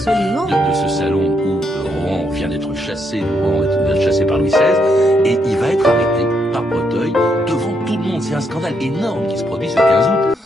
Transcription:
Already playing: steel-string acoustic guitar G3 D4 A#4
0.07 steel-string acoustic guitar C3, grand piano F5
0.51 steel-string acoustic guitar D3 G3 D4 A#4, grand piano A#4 G5
0.95 steel-string acoustic guitar G3
1.38 steel-string acoustic guitar C4
1.62 steel-string acoustic guitar D4
1.85 steel-string acoustic guitar D3 A3 D4 F#4 A4
2.30 steel-string acoustic guitar A3
2.76 steel-string acoustic guitar D4
3.20 steel-string acoustic guitar G2 G3 D4 A#4
3.42 steel-string acoustic guitar G3
3.65 steel-string acoustic guitar D4
3.85 steel-string acoustic guitar G3
4.07 steel-string acoustic guitar A#4
4.31 steel-string acoustic guitar A#4
4.52 steel-string acoustic guitar G2 G4, grand piano A#4 C5 D#5
4.74 steel-string acoustic guitar G3
4.97 steel-string acoustic guitar C4
5.19 steel-string acoustic guitar G3
5.42 steel-string acoustic guitar D#4
5.64 steel-string acoustic guitar G4
5.85 steel-string acoustic guitar A#2 A#3 D4 F4 A#4, grand piano F4 A#4 D5
6.08 steel-string acoustic guitar A#3
6.30 steel-string acoustic guitar D4
6.51 steel-string acoustic guitar A#3
6.71 steel-string acoustic guitar F4, grand piano A#4
6.95 steel-string acoustic guitar F4
7.15 steel-string acoustic guitar A2 A4, grand piano F4 A4 C5
7.37 steel-string acoustic guitar A3
7.60 steel-string acoustic guitar C4
7.80 steel-string acoustic guitar A3
8.04 steel-string acoustic guitar F4
8.25 steel-string acoustic guitar A4
8.49 steel-string acoustic guitar A#2 A#4
8.70 steel-string acoustic guitar G3
8.94 steel-string acoustic guitar D4
9.14 steel-string acoustic guitar G3
9.38 steel-string acoustic guitar F4
9.60 steel-string acoustic guitar A#4
9.77 grand piano G4 A#4 E5
9.81 steel-string acoustic guitar C3 A#4
10.03 steel-string acoustic guitar G3
10.25 steel-string acoustic guitar E4

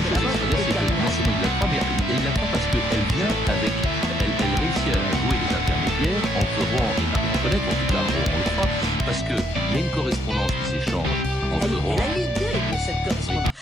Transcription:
Already playing: picked electric bass D1, distorted electric guitar D2
0.00 distorted electric guitar A2 D3
0.15 picked electric bass A1, distorted electric guitar A2 E3 A3, overdriven electric guitar A4, kick, crash
0.34 picked electric bass A1, distorted electric guitar A2 E3 A3, snare
0.52 picked electric bass A1, distorted electric guitar A2 E3 A3, overdriven electric guitar C#5, kick, crash
0.70 picked electric bass A1, distorted electric guitar A2 E3 A3, overdriven electric guitar D5, snare
0.88 picked electric bass D2, distorted electric guitar A2 E3 A3, kick, crash
0.92 overdriven electric guitar E5
1.07 picked electric bass E2, distorted electric guitar A2 E3 A3, overdriven electric guitar E5, snare
1.25 picked electric bass A1, distorted electric guitar A2 E3 A3, kick, crash
1.44 picked electric bass C2, distorted electric guitar C3 G3 C4, overdriven electric guitar F#5, snare
1.62 picked electric bass C2, distorted electric guitar C3 G3 C4, kick, crash
1.81 picked electric bass C2, distorted electric guitar C3 G3 C4, snare
1.98 picked electric bass G2, distorted electric guitar C3 G3 C4, overdriven electric guitar E5, kick, crash
2.17 picked electric bass C2, distorted electric guitar C3 G3 C4, snare
2.35 picked electric bass D1, distorted electric guitar D2 A2 D3, overdriven electric guitar D5, kick, crash
2.55 picked electric bass D1, distorted electric guitar D2 A2 D3, snare
2.73 picked electric bass D1, distorted electric guitar D2 A2 D3, overdriven electric guitar D5, kick, crash
2.91 picked electric bass D1, distorted electric guitar D2 A2 D3, snare
3.09 picked electric bass A1, distorted electric guitar A2 E3 A3, overdriven electric guitar A4, kick, crash
3.27 picked electric bass A1, distorted electric guitar A2 E3 A3, snare
3.46 picked electric bass A1, distorted electric guitar A2 E3 A3, overdriven electric guitar C#5, kick, crash
3.64 picked electric bass A1, distorted electric guitar A2 E3 A3, snare
3.83 picked electric bass D2, distorted electric guitar A2 E3 A3, overdriven electric guitar E5, kick, crash
4.01 picked electric bass E2, distorted electric guitar A2 E3 A3, overdriven electric guitar E5, snare
4.19 picked electric bass B1, distorted electric guitar A2 E3 A3, kick, crash
4.38 picked electric bass C2, distorted electric guitar C3 G3 C4, snare
4.43 overdriven electric guitar G5
4.56 picked electric bass C2, distorted electric guitar C3 G3 C4, overdriven electric guitar F#5, kick, crash
4.75 picked electric bass C2, distorted electric guitar C3 G3 C4, overdriven electric guitar E5, snare
4.93 picked electric bass G2, distorted electric guitar C3 G3 C4, kick, crash
5.12 picked electric bass C2, distorted electric guitar C3 G3 C4, overdriven electric guitar F#5, snare
5.30 picked electric bass D1, distorted electric guitar D2 A2 D3, kick, crash
5.48 picked electric bass D1, distorted electric guitar D2 A2 D3, overdriven electric guitar F#5, snare
5.66 picked electric bass D1, distorted electric guitar D2 A2 D3, kick, crash
5.85 picked electric bass D1, distorted electric guitar D2 A2 D3, overdriven electric guitar A4, snare
6.04 picked electric bass A1, distorted electric guitar A2 E3 A3, kick, crash
6.22 picked electric bass A1, distorted electric guitar A2 E3 A3, overdriven electric guitar C#5, snare
6.41 picked electric bass A1, distorted electric guitar A2 E3 A3, kick, crash
6.60 picked electric bass A1, distorted electric guitar A2 E3 A3, overdriven electric guitar C#5, snare
6.78 picked electric bass D2, distorted electric guitar A2 E3 A3, kick, crash
6.97 picked electric bass E2, distorted electric guitar A2 E3 A3, snare
7.15 picked electric bass A1, distorted electric guitar A2 E3 A3, overdriven electric guitar E5, kick, crash
7.34 picked electric bass C2, distorted electric guitar C3 G3 C4, snare
7.44 overdriven electric guitar D5
7.52 picked electric bass C2, distorted electric guitar C3 G3 C4, kick, crash
7.70 picked electric bass C2, distorted electric guitar C3 G3 C4, snare
7.88 picked electric bass G2, distorted electric guitar C3 G3 C4, overdriven electric guitar C5, kick, crash
8.07 picked electric bass C2, distorted electric guitar C3 G3 C4, overdriven electric guitar D5, snare
8.26 picked electric bass D1, distorted electric guitar D2 A2 D3, kick, crash
8.44 picked electric bass D1, distorted electric guitar D2 A2 D3, snare
8.62 picked electric bass D1, distorted electric guitar D2 A2 D3, kick, crash
8.81 picked electric bass D1, distorted electric guitar D2 A2 D3, snare
9.00 picked electric bass C2, distorted electric guitar C3 G3 C4, overdriven electric guitar E5, kick, crash
9.19 picked electric bass A1
9.37 picked electric bass E1, snare, crash
9.55 picked electric bass A1, distorted electric guitar C3 G3 C4, overdriven electric guitar D5
9.74 picked electric bass C2, overdriven electric guitar C5, crash
9.93 picked electric bass C2
10.11 picked electric bass C2, snare, crash
10.31 picked electric bass C2, overdriven electric guitar C5
10.49 picked electric bass C2, distorted electric guitar C3 G3 C4, kick, crash
10.68 picked electric bass C2
10.86 picked electric bass C2, overdriven electric guitar A4, snare, crash
11.05 picked electric bass C2, distorted electric guitar C3 G3 C4, overdriven electric guitar G4
11.24 picked electric bass C2, crash
11.42 picked electric bass C2
11.61 picked electric bass C2, snare, crash
11.79 picked electric bass C#2
11.97 distorted electric guitar D2 A2 D3, overdriven electric guitar D5, kick, crash
12.17 picked electric bass B1
12.35 picked electric bass G1, snare, crash
12.53 picked electric bass B1, distorted electric guitar D2 A2 D3, overdriven electric guitar E5
12.72 picked electric bass D1, overdriven electric guitar F#5, crash
12.92 picked electric bass D1
13.09 picked electric bass D1, snare, crash
13.29 picked electric bass D1, overdriven electric guitar F#5
13.45 picked electric bass D1, distorted electric guitar D2 A2 D3, kick, crash

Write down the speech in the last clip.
de la chose Motte et extraordinaire, le c'est que cardinal. non seulement il la croit, mais il, la croit parce qu'elle vient avec, elle, elle réussit à jouer des intermédiaires entre Rohan et Marie-Antoinette, en tout cas Rohan le croit, parce que il y a une correspondance qui s'échange entre elle, Rohan. elle a l'idée de cette Oui. correspondance.